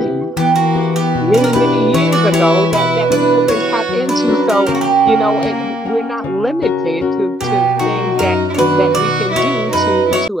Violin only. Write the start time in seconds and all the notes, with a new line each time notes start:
0.40 B3
0.58 A#3
0.97 B3
1.36 C#4
1.41 D4
1.48 C#4
1.56 D4
1.96 E4
2.15 F#4
2.34 E4
2.73 E4
3.12 D4
3.50 F#4
4.09 D4
4.48 C#4
4.66 A#3
4.74 A#3
4.80 A#3
7.42 B3
7.78 A#3
8.18 D#4
8.50 E4
8.55 D4
8.94 F#4
9.32 E4
9.70 D#4
10.09 E4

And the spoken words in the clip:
mm-hmm. Many many years ago that that people can tap into. So you know, it, we're not limited to to things that that we can do to to